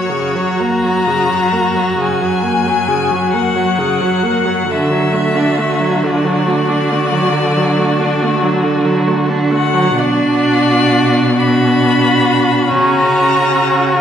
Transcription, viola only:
0.00 0.11 F#3 soft
0.10 0.37 C#3 soft
0.35 0.62 F#3 soft
0.60 0.86 A#3 soft
0.84 1.08 F#3 soft
1.07 1.31 C#3 soft
1.29 1.54 F#3 soft
1.52 1.77 A#3 soft
1.75 1.97 F#3 soft
1.98 2.23 C#3 soft
2.21 2.44 F#3 soft
2.43 2.68 A#3 soft
2.66 2.90 F#3 soft
2.88 3.13 C#3 soft
3.11 3.35 F#3 soft
3.34 3.57 A#3 soft
3.55 3.80 F#3 soft
3.78 4.02 C#3 soft
4.01 4.25 F#3 soft
4.23 4.47 A#3 soft
4.46 4.68 F#3 soft
4.68 4.92 D3 soft
4.90 5.14 F#3 soft
5.13 5.37 A3 soft
5.35 5.60 D4 soft
5.58 5.81 A3 soft
5.80 6.05 F#3 soft
6.03 6.26 D3 soft
6.24 6.48 F#3 soft
6.47 6.70 A3 soft
6.69 6.93 D4 soft
6.91 7.14 A3 soft
7.12 7.33 F#3 soft
7.34 7.58 D3 soft
7.57 7.80 F#3 soft
7.78 8.01 A3 soft
8.00 8.24 D4 soft
8.22 8.44 A3 soft
8.43 8.65 F#3 soft
8.63 8.87 D3 soft
8.85 9.09 F#3 soft
9.07 9.31 A3 soft
9.29 9.53 D4 soft
9.51 9.75 A3 soft
9.73 9.96 F#3 soft
9.97 11.35 D4 soft
11.38 12.67 D4 soft
12.71 14.01 C#4 soft

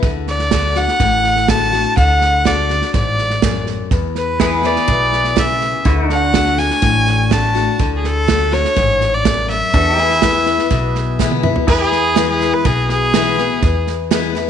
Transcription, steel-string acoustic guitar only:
0.03 0.50 D3 medium
0.51 0.75 D3 medium
0.51 0.75 A3 soft
0.51 0.75 D4 medium
0.51 0.74 F#4 medium
0.76 1.00 D4 soft
0.76 0.99 F#4 medium
1.01 1.92 A2 medium
1.48 1.72 D3 medium
1.48 1.72 A3 medium
1.48 1.72 D4 medium
1.48 1.71 F#4 medium
1.72 1.97 D4 soft
1.72 1.96 F#4 medium
1.98 2.44 D3 medium
2.45 2.69 D3 medium
2.45 2.69 A3 soft
2.45 2.69 D4 medium
2.45 2.68 F#4 medium
2.69 2.94 D4 soft
2.69 2.93 F#4 soft
2.94 3.40 G#2 medium
3.43 3.89 F#2 medium
3.92 4.84 E2 medium
4.40 4.63 E3 medium
4.40 4.63 G#3 medium
4.40 4.64 B3 medium
4.40 4.62 E4 medium
4.63 4.88 B3 soft
4.63 4.87 E4 soft
4.88 5.34 B2 medium
5.36 5.83 C#3 medium
5.85 6.32 D3 medium
6.33 6.57 D3 medium
6.33 6.57 A3 medium
6.33 6.58 D4 medium
6.33 6.56 F#4 medium
6.58 6.82 D4 soft
6.58 6.81 F#4 medium
6.82 7.75 A2 medium
7.30 7.54 D3 medium
7.30 7.54 A3 medium
7.30 7.55 D4 medium
7.30 7.53 F#4 medium
7.55 7.80 D4 medium
7.55 7.78 F#4 medium
7.79 8.26 D3 medium
8.28 8.51 D3 medium
8.28 8.52 A3 medium
8.28 8.52 D4 medium
8.28 8.50 F#4 medium
8.52 8.77 D4 soft
8.52 8.76 F#4 medium
8.76 9.23 G#2 medium
9.25 9.72 F#2 medium
9.74 10.66 E2 medium
10.22 10.46 E3 soft
10.22 10.46 G#3 medium
10.22 10.46 B3 medium
10.22 10.45 E4 medium
10.46 10.71 B3 soft
10.46 10.70 E4 medium
10.71 11.63 B2 medium
11.19 11.43 E3 medium
11.19 11.43 G#3 soft
11.19 11.44 B3 medium
11.19 11.42 E4 medium
11.43 11.68 B3 soft
11.43 11.67 E4 medium
11.68 12.60 E2 medium
12.16 12.62 E3 medium
12.16 12.63 G#3 medium
12.16 12.63 B3 medium
12.16 12.64 E4 medium
12.65 13.57 B2 medium
13.14 13.37 E3 medium
13.14 13.38 G#3 medium
13.14 13.38 B3 medium
13.14 13.36 E4 loud
13.38 13.62 B3 soft
13.38 13.61 E4 medium
13.63 14.49 E2 medium
14.11 14.34 E3 medium
14.11 14.34 G#3 medium
14.11 14.35 B3 medium
14.11 14.34 E4 medium
14.35 14.49 B3 medium
14.35 14.49 E4 medium

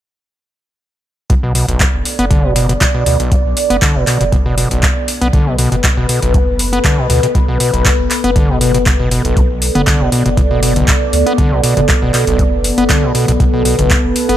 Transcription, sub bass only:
1.30 1.64 B1 loud
1.68 1.78 F#1 loud
1.94 2.03 F#1 medium
2.19 2.77 F#1 loud
3.06 3.17 D2 medium
3.45 3.54 B1 medium
3.70 3.79 F#1 loud
3.95 4.04 F#1 medium
4.21 4.66 F#1 loud
4.71 4.80 F#1 medium
5.22 5.31 B1 loud
5.33 5.67 B1 medium
5.72 5.81 F#1 loud
5.97 6.06 F#1 medium
6.22 6.80 F#1 loud
7.10 7.20 D2 medium
7.48 7.57 B1 medium
7.74 7.83 F#1 loud
7.99 8.08 F#1 medium
8.24 8.60 F#1 loud
8.61 9.20 F#1 loud
9.25 9.34 F#1 medium
9.37 9.70 B1 loud
9.75 9.84 F#1 loud
10.00 10.10 F#1 medium
10.26 10.84 F#1 loud
11.13 11.23 D2 medium
11.52 11.61 B1 medium
11.77 11.86 F#1 loud
12.02 12.11 F#1 medium
12.27 12.73 F#1 loud
12.78 12.87 F#1 medium
13.28 13.37 B1 medium
13.40 13.74 B1 loud
13.79 13.88 F#1 loud
14.04 14.13 F#1 medium
14.29 14.37 F#1 loud

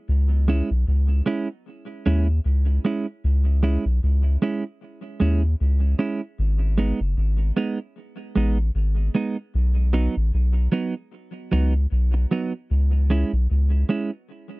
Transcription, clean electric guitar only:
0.48 0.69 G#3 medium
0.48 0.69 C#4 medium
0.48 0.69 E4 medium
1.26 1.47 G#3 medium
1.26 1.47 C#4 loud
1.26 1.48 E4 loud
2.06 2.26 G#3 medium
2.06 2.26 C#4 medium
2.06 2.27 E4 medium
2.85 3.05 G#3 medium
2.85 3.06 C#4 medium
2.85 3.06 E4 medium
3.63 3.84 G#3 medium
3.63 3.84 C#4 medium
3.63 3.84 E4 medium
4.42 4.63 G#3 medium
4.42 4.63 C#4 medium
4.42 4.63 E4 medium
5.20 5.41 G#3 medium
5.20 5.42 C#4 medium
5.20 5.42 E4 medium
5.99 6.20 G#3 medium
5.99 6.20 C#4 medium
5.99 6.21 E4 medium
6.78 6.99 G#3 medium
6.78 6.99 B3 medium
6.78 6.99 D#4 medium
7.57 7.78 G#3 medium
7.57 7.78 B3 medium
7.57 7.78 D#4 medium
8.36 8.57 G#3 medium
8.36 8.57 B3 medium
8.36 8.57 D#4 medium
9.15 9.36 G#3 medium
9.15 9.36 B3 medium
9.15 9.36 D#4 medium
9.93 10.14 F#3 medium
9.93 10.15 B3 medium
9.93 10.15 D#4 medium
10.72 10.93 F#3 medium
10.72 10.94 B3 medium
10.72 10.94 D#4 medium
11.52 11.72 F#3 medium
11.52 11.73 B3 medium
11.52 11.73 D#4 medium
12.14 muted clean electric guitar stroke soft
12.31 12.52 F#3 medium
12.31 12.52 B3 medium
12.31 12.52 D#4 medium
13.10 13.31 G#3 medium
13.10 13.31 C#4 medium
13.10 13.31 E4 medium
13.89 14.10 G#3 medium
13.89 14.10 C#4 medium
13.89 14.10 E4 medium

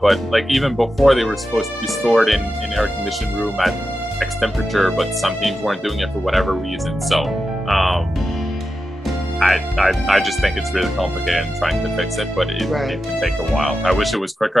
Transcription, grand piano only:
0.00 0.95 F3 medium
0.00 0.09 D#4 soft
0.00 0.10 F4 soft
0.00 0.10 A4 soft
0.09 0.96 D#4 soft
0.09 0.96 F4 soft
0.09 0.96 A4 medium
0.99 4.51 A#3 medium
1.89 2.74 A#4 soft
1.89 2.75 C5 soft
1.89 2.75 D5 soft
2.77 3.63 A#4 soft
2.77 3.63 C5 soft
2.77 3.64 D5 medium
3.65 4.52 A#4 soft
3.65 4.52 C5 soft
3.65 4.52 D5 medium
4.55 8.12 A3 medium
5.44 6.31 A4 soft
5.44 6.31 C#5 soft
5.44 6.31 E5 soft
6.34 7.22 A4 soft
6.34 6.77 C#5 soft
6.34 7.23 E5 soft
6.79 7.00 C#5 medium
7.02 7.23 F5 medium
7.25 8.14 A4 soft
7.25 8.14 C#5 soft
7.25 7.47 E5 medium
7.48 7.69 G5 medium
7.70 8.12 A5 medium
8.16 11.68 D3 medium
9.04 9.91 D4 soft
9.04 9.91 F4 soft
9.04 9.92 C5 soft
10.83 11.69 D4 soft
10.83 11.69 F4 soft
10.83 11.69 C5 medium
11.72 14.14 A3 medium
12.60 13.46 E4 soft
12.60 13.46 A4 soft
12.60 13.46 C#5 medium

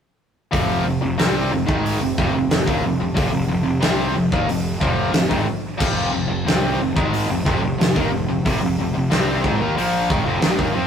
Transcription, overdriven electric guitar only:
0.51 0.84 F2 medium
0.51 0.84 C3 medium
0.51 0.84 F3 loud
0.85 1.00 F2 medium
0.85 1.01 C3 medium
1.01 1.18 F2 medium
1.01 1.17 C3 medium
1.18 1.50 C3 medium
1.18 1.50 G3 medium
1.18 1.51 C4 loud
1.52 1.66 F2 medium
1.52 1.67 C3 medium
1.66 1.99 G#2 medium
1.66 2.00 D#3 medium
1.66 2.00 G#3 medium
2.01 2.17 F2 medium
2.01 2.17 C3 medium
2.18 2.33 F2 medium
2.18 2.34 C3 loud
2.35 2.51 F2 medium
2.35 2.51 C3 medium
2.52 2.68 F2 medium
2.52 2.66 C3 medium
2.66 2.82 D#3 medium
2.66 2.82 A#3 loud
2.84 2.99 F2 medium
2.84 2.99 C3 medium
3.00 3.13 F2 medium
3.00 3.14 C3 medium
3.14 3.31 F2 medium
3.14 3.31 C3 loud
3.32 3.47 F2 medium
3.32 3.47 C3 medium
3.48 3.62 F2 medium
3.48 3.63 C3 medium
3.63 3.81 F2 medium
3.63 3.79 C3 medium
3.81 4.14 C3 medium
3.81 4.14 G3 medium
3.81 4.14 C4 medium
4.15 4.32 F2 medium
4.15 4.32 C3 medium
4.32 4.47 D#3 medium
4.32 4.48 A#3 loud
4.48 4.75 F2 medium
4.48 4.75 C3 medium
4.80 5.11 F2 medium
4.80 5.12 C3 loud
4.80 5.13 F3 loud
5.13 5.29 F2 medium
5.13 5.29 C3 medium
5.29 5.46 G#2 medium
5.29 5.45 D#3 loud
5.78 6.11 F2 medium
5.78 6.11 C3 medium
5.78 6.11 F3 loud
6.13 6.27 F2 medium
6.13 6.27 C3 medium
6.28 6.45 F2 medium
6.28 6.45 C3 medium
6.46 6.78 C3 medium
6.46 6.78 G3 loud
6.46 6.79 C4 medium
6.78 6.95 F2 medium
6.78 6.95 C3 medium
6.96 7.28 G#2 loud
6.96 7.28 D#3 medium
6.96 7.28 G#3 medium
7.30 7.44 F2 medium
7.30 7.45 C3 medium
7.45 7.61 F2 loud
7.45 7.61 C3 loud
7.63 7.77 F2 medium
7.63 7.78 C3 medium
7.78 7.95 F2 medium
7.78 7.94 C3 medium
7.94 8.09 D#3 medium
7.94 8.10 A#3 medium
8.10 8.27 F2 medium
8.10 8.27 C3 medium
8.28 8.44 F2 medium
8.28 8.44 C3 medium
8.45 8.60 F2 medium
8.45 8.60 C3 loud
8.61 8.77 F2 medium
8.61 8.77 C3 medium
8.79 8.93 F2 medium
8.79 8.93 C3 medium
8.94 9.10 F2 medium
8.94 9.09 C3 medium
9.10 9.42 C3 medium
9.10 9.42 G3 medium
9.10 9.42 C4 loud
9.43 9.59 G#2 medium
9.43 9.59 D#3 loud
9.60 9.75 D#3 medium
9.60 9.75 A#3 medium
9.76 10.08 A#2 medium
9.76 10.08 F3 loud
9.76 10.08 A#3 medium
10.09 10.24 G#2 medium
10.09 10.25 D#3 loud
10.25 10.40 F2 loud
10.25 10.41 C3 loud
10.42 10.57 G#2 medium
10.42 10.57 D#3 loud
10.58 10.73 D#3 medium
10.58 10.74 A#3 medium
10.73 10.86 F3 medium
10.73 10.86 C4 medium

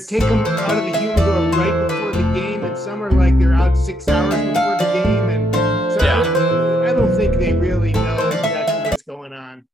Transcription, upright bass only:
0.19 0.36 A1 medium
1.16 1.84 E2 medium
2.13 2.30 F1 medium
3.11 3.79 C2 loud
4.07 4.24 D2 medium
5.05 5.72 A1 loud
6.01 6.18 E2 loud
6.98 7.15 B1 medium
7.22 7.44 D1 medium
7.47 7.69 E1 medium
7.71 7.93 G#1 medium
7.95 8.12 A1 loud
8.92 8.96 E2 medium

